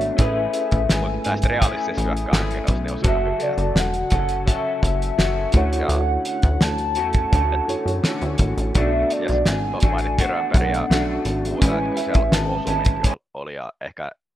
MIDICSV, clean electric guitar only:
0, 0, Header, 1, 2, 480
1, 0, Start_track
1, 0, Tempo, 714371
1, 124, Time_signature, 4, 2, 24, 8
1, 8828, End_track
2, 0, Start_track
2, 0, Title_t, "Clean electric guitar"
2, 0, Program_c, 0, 27
2, 0, Note_on_c, 0, 47, 53
2, 0, Note_on_c, 0, 57, 59
2, 0, Note_on_c, 0, 62, 63
2, 0, Note_on_c, 0, 66, 65
2, 110, Note_off_c, 0, 57, 0
2, 112, Note_on_c, 0, 57, 77
2, 117, Note_off_c, 0, 62, 0
2, 120, Note_on_c, 0, 61, 74
2, 122, Note_off_c, 0, 47, 0
2, 124, Note_off_c, 0, 66, 0
2, 127, Note_on_c, 0, 64, 67
2, 134, Note_on_c, 0, 68, 77
2, 1071, Note_off_c, 0, 57, 0
2, 1074, Note_on_c, 0, 57, 57
2, 1075, Note_off_c, 0, 64, 0
2, 1078, Note_off_c, 0, 61, 0
2, 1080, Note_off_c, 0, 68, 0
2, 1081, Note_on_c, 0, 61, 63
2, 1083, Note_on_c, 0, 64, 62
2, 1088, Note_on_c, 0, 68, 60
2, 1552, Note_off_c, 0, 57, 0
2, 1555, Note_off_c, 0, 64, 0
2, 1555, Note_on_c, 0, 57, 66
2, 1558, Note_off_c, 0, 61, 0
2, 1560, Note_off_c, 0, 68, 0
2, 1561, Note_on_c, 0, 61, 63
2, 1563, Note_on_c, 0, 64, 73
2, 1568, Note_on_c, 0, 68, 66
2, 2030, Note_off_c, 0, 57, 0
2, 2033, Note_on_c, 0, 54, 78
2, 2037, Note_off_c, 0, 64, 0
2, 2038, Note_off_c, 0, 68, 0
2, 2040, Note_on_c, 0, 66, 81
2, 2041, Note_on_c, 0, 69, 82
2, 2756, Note_off_c, 0, 69, 0
2, 2759, Note_on_c, 0, 69, 51
2, 2764, Note_off_c, 0, 66, 0
2, 2766, Note_on_c, 0, 66, 39
2, 2770, Note_off_c, 0, 61, 0
2, 2773, Note_on_c, 0, 61, 39
2, 2993, Note_off_c, 0, 54, 0
2, 2995, Note_off_c, 0, 61, 0
2, 2996, Note_on_c, 0, 54, 56
2, 2999, Note_off_c, 0, 66, 0
2, 3002, Note_off_c, 0, 69, 0
2, 3003, Note_on_c, 0, 61, 53
2, 3007, Note_on_c, 0, 66, 54
2, 3011, Note_on_c, 0, 69, 63
2, 3477, Note_off_c, 0, 54, 0
2, 3480, Note_on_c, 0, 54, 61
2, 3483, Note_off_c, 0, 61, 0
2, 3486, Note_on_c, 0, 61, 60
2, 3488, Note_off_c, 0, 66, 0
2, 3490, Note_off_c, 0, 69, 0
2, 3491, Note_on_c, 0, 66, 70
2, 3493, Note_on_c, 0, 69, 66
2, 3706, Note_off_c, 0, 66, 0
2, 3714, Note_on_c, 0, 66, 58
2, 3715, Note_off_c, 0, 61, 0
2, 3722, Note_off_c, 0, 54, 0
2, 3723, Note_on_c, 0, 61, 55
2, 3728, Note_off_c, 0, 69, 0
2, 3728, Note_on_c, 0, 57, 49
2, 3735, Note_on_c, 0, 50, 54
2, 4679, Note_off_c, 0, 66, 0
2, 4682, Note_on_c, 0, 66, 45
2, 4684, Note_off_c, 0, 61, 0
2, 4692, Note_on_c, 0, 61, 42
2, 4694, Note_off_c, 0, 57, 0
2, 4696, Note_on_c, 0, 57, 38
2, 4713, Note_off_c, 0, 50, 0
2, 4916, Note_off_c, 0, 57, 0
2, 4922, Note_on_c, 0, 50, 57
2, 4923, Note_off_c, 0, 61, 0
2, 4923, Note_off_c, 0, 66, 0
2, 4924, Note_on_c, 0, 57, 59
2, 4931, Note_on_c, 0, 61, 60
2, 4934, Note_on_c, 0, 66, 68
2, 5395, Note_off_c, 0, 50, 0
2, 5396, Note_off_c, 0, 61, 0
2, 5398, Note_off_c, 0, 57, 0
2, 5398, Note_on_c, 0, 50, 65
2, 5401, Note_on_c, 0, 57, 66
2, 5404, Note_on_c, 0, 61, 69
2, 5406, Note_off_c, 0, 66, 0
2, 5408, Note_on_c, 0, 66, 65
2, 5880, Note_off_c, 0, 57, 0
2, 5880, Note_on_c, 0, 47, 68
2, 5883, Note_on_c, 0, 57, 72
2, 5884, Note_off_c, 0, 61, 0
2, 5888, Note_on_c, 0, 62, 72
2, 5890, Note_off_c, 0, 66, 0
2, 5892, Note_on_c, 0, 66, 73
2, 6588, Note_off_c, 0, 66, 0
2, 6596, Note_on_c, 0, 66, 45
2, 6597, Note_off_c, 0, 62, 0
2, 6602, Note_off_c, 0, 47, 0
2, 6605, Note_on_c, 0, 62, 44
2, 6606, Note_off_c, 0, 57, 0
2, 6609, Note_on_c, 0, 57, 39
2, 6838, Note_off_c, 0, 57, 0
2, 6840, Note_off_c, 0, 66, 0
2, 6841, Note_on_c, 0, 47, 54
2, 6842, Note_off_c, 0, 62, 0
2, 6847, Note_on_c, 0, 57, 59
2, 6851, Note_on_c, 0, 62, 57
2, 6856, Note_on_c, 0, 66, 66
2, 7316, Note_off_c, 0, 47, 0
2, 7324, Note_on_c, 0, 47, 52
2, 7325, Note_off_c, 0, 62, 0
2, 7326, Note_off_c, 0, 57, 0
2, 7328, Note_on_c, 0, 57, 63
2, 7330, Note_off_c, 0, 66, 0
2, 7333, Note_on_c, 0, 62, 55
2, 7338, Note_on_c, 0, 66, 64
2, 7749, Note_off_c, 0, 50, 0
2, 7804, Note_off_c, 0, 47, 0
2, 7804, Note_off_c, 0, 57, 0
2, 7807, Note_on_c, 0, 56, 76
2, 7808, Note_off_c, 0, 66, 0
2, 7809, Note_off_c, 0, 62, 0
2, 7811, Note_on_c, 0, 64, 76
2, 7812, Note_on_c, 0, 61, 74
2, 8510, Note_off_c, 0, 64, 0
2, 8518, Note_on_c, 0, 64, 45
2, 8521, Note_off_c, 0, 61, 0
2, 8524, Note_off_c, 0, 56, 0
2, 8524, Note_on_c, 0, 61, 39
2, 8532, Note_on_c, 0, 56, 37
2, 8761, Note_off_c, 0, 64, 0
2, 8763, Note_off_c, 0, 56, 0
2, 8764, Note_off_c, 0, 61, 0
2, 8764, Note_on_c, 0, 45, 66
2, 8771, Note_on_c, 0, 56, 59
2, 8772, Note_on_c, 0, 61, 66
2, 8777, Note_on_c, 0, 64, 62
2, 8828, Note_off_c, 0, 45, 0
2, 8828, Note_off_c, 0, 56, 0
2, 8828, Note_off_c, 0, 61, 0
2, 8828, Note_off_c, 0, 64, 0
2, 8828, End_track
0, 0, End_of_file